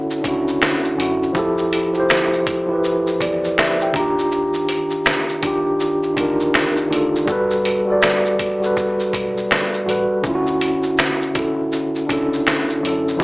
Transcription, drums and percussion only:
0.10 shaker
0.24 kick, closed hi-hat, shaker
0.48 shaker
0.62 finger snap, snare, shaker
0.84 shaker
1.00 closed hi-hat, shaker
1.23 shaker
1.35 kick, shaker
1.58 shaker
1.73 closed hi-hat, shaker
1.94 shaker
2.09 finger snap, snare, shaker
2.33 shaker
2.47 kick, closed hi-hat, shaker
2.84 shaker
3.07 shaker
3.21 kick, closed hi-hat, shaker
3.44 shaker
3.58 finger snap, snare, shaker
3.81 shaker
3.94 kick, closed hi-hat, shaker
4.19 shaker
4.32 shaker
4.54 shaker
4.69 closed hi-hat, shaker
4.90 shaker
5.05 finger snap, snare, shaker
5.29 shaker
5.43 kick, closed hi-hat, shaker
5.80 shaker
6.03 shaker
6.17 kick, closed hi-hat, shaker
6.40 shaker
6.54 finger snap, snare, shaker
6.77 shaker
6.93 closed hi-hat, shaker
7.16 shaker
7.28 kick, shaker
7.50 shaker
7.65 closed hi-hat, shaker
8.02 finger snap, snare, shaker
8.26 shaker
8.39 kick, closed hi-hat, shaker
8.63 shaker
8.77 kick, shaker
9.00 shaker
9.13 kick, closed hi-hat, shaker
9.37 shaker
9.51 finger snap, snare, shaker
9.74 shaker
9.89 closed hi-hat, shaker
10.24 kick, shaker
10.46 shaker
10.61 closed hi-hat, shaker
10.83 shaker
10.98 finger snap, snare, shaker
11.21 shaker
11.35 kick, closed hi-hat, shaker
11.72 shaker
11.95 shaker
12.09 kick, closed hi-hat, shaker
12.33 shaker
12.47 finger snap, snare, shaker
12.70 shaker
12.85 closed hi-hat, shaker
13.08 shaker
13.20 kick

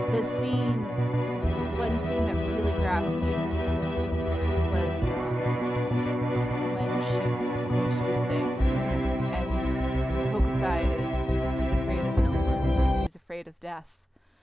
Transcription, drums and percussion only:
1.44 taiko
2.78 taiko
5.02 taiko
6.36 taiko
8.60 taiko
10.38 taiko
10.83 taiko
11.28 taiko
11.72 taiko
12.17 taiko
12.77 taiko

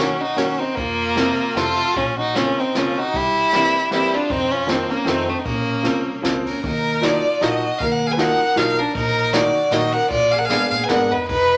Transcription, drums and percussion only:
0.38 snare, ride
0.77 kick, ride
1.17 snare, ride
1.57 snare, ride
1.78 ride
1.96 kick, ride
2.36 snare, ride
2.75 snare, ride
3.14 kick, ride
3.53 snare, ride
3.92 snare, ride
4.14 ride
4.30 kick, ride
4.69 snare, ride
5.07 snare, ride
5.46 kick, ride
5.84 snare, ride
6.24 snare, ride
6.46 ride
6.63 kick, ride
7.03 snare, ride
7.42 snare, ride
7.80 kick, ride
8.19 snare, ride
8.57 snare, ride
8.95 kick, ride
9.33 snare, ride
9.71 snare, ride
10.10 kick, ride
10.49 snare, ride
10.89 snare, ride
11.29 kick, ride

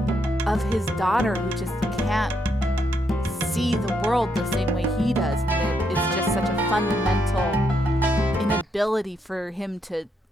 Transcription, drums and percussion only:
0.07 high conga, low timbale
0.23 high conga, high timbale
0.40 high conga, high timbale
0.55 high conga
0.71 high conga, high timbale
0.87 high conga, low conga, high timbale
1.03 high conga
1.19 high conga, high timbale, low timbale
1.35 high conga, high timbale
1.51 high conga, high timbale
1.67 high conga
1.82 high conga, high timbale
1.98 high conga, high timbale
2.14 high conga
2.30 high conga, high timbale
2.46 high conga, high timbale
2.62 high conga, high timbale
2.78 high conga, high timbale
2.93 high conga, high timbale
3.09 high conga
3.25 high conga, high timbale
3.41 high conga, low conga, high timbale
3.57 high conga, low conga
3.73 high conga, high timbale, low timbale
3.88 high conga, high timbale
4.04 high conga, high timbale
4.20 high conga
4.36 high conga, high timbale
4.52 high conga, high timbale
4.68 high conga, high timbale
4.84 high conga, high timbale
5.00 high conga
5.16 low timbale
5.32 high conga, low agogo
5.48 high conga, low agogo
5.64 high conga
5.80 high conga, low agogo
5.96 high conga, low conga, low agogo
6.12 high conga
6.27 high conga, low timbale, low agogo
6.43 high conga
6.58 low agogo
6.75 high conga
6.90 high conga, low agogo
7.06 high conga, low agogo
7.22 high conga
7.38 high conga, low agogo
7.53 high conga, low agogo
7.86 high conga, low agogo
8.02 high conga, low agogo
8.18 high conga
8.33 high conga, low agogo
8.49 high conga, low conga, low agogo

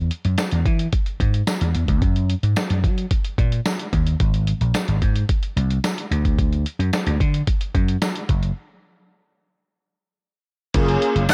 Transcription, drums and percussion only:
0.11 closed hi-hat
0.25 closed hi-hat
0.38 snare, closed hi-hat, tambourine
0.51 closed hi-hat
0.66 kick, closed hi-hat
0.79 closed hi-hat
0.93 kick, closed hi-hat
1.06 closed hi-hat
1.20 kick, closed hi-hat
1.34 closed hi-hat
1.47 snare, closed hi-hat, tambourine
1.61 closed hi-hat
1.75 closed hi-hat
1.88 kick, closed hi-hat
2.02 kick, closed hi-hat
2.16 closed hi-hat
2.30 closed hi-hat
2.43 closed hi-hat
2.56 snare, closed hi-hat, tambourine
2.70 closed hi-hat
2.84 kick, closed hi-hat
2.98 closed hi-hat
3.11 kick, closed hi-hat
3.25 closed hi-hat
3.38 kick, closed hi-hat
3.52 closed hi-hat
3.66 snare, closed hi-hat, tambourine
3.79 closed hi-hat
3.93 kick, closed hi-hat
4.07 closed hi-hat
4.20 kick, closed hi-hat
4.34 closed hi-hat
4.47 closed hi-hat
4.61 closed hi-hat
4.74 snare, closed hi-hat, tambourine
4.88 closed hi-hat
5.02 kick, closed hi-hat
5.16 closed hi-hat
5.29 kick, closed hi-hat
5.43 closed hi-hat
5.57 closed hi-hat
5.71 closed hi-hat
5.84 snare, closed hi-hat, tambourine
5.98 closed hi-hat
6.12 closed hi-hat
6.25 kick, closed hi-hat
6.39 kick, closed hi-hat
6.53 closed hi-hat
6.66 closed hi-hat
6.80 closed hi-hat
6.93 snare, closed hi-hat, tambourine
7.07 closed hi-hat
7.20 kick, closed hi-hat
7.34 closed hi-hat
7.47 kick, closed hi-hat
7.61 closed hi-hat
7.75 kick, closed hi-hat
7.88 closed hi-hat
8.02 snare, closed hi-hat, tambourine
8.16 closed hi-hat
8.29 kick, closed hi-hat
8.43 closed hi-hat
10.74 kick, closed hi-hat, crash
10.88 closed hi-hat
11.02 closed hi-hat
11.16 closed hi-hat
11.29 snare, closed hi-hat, tambourine

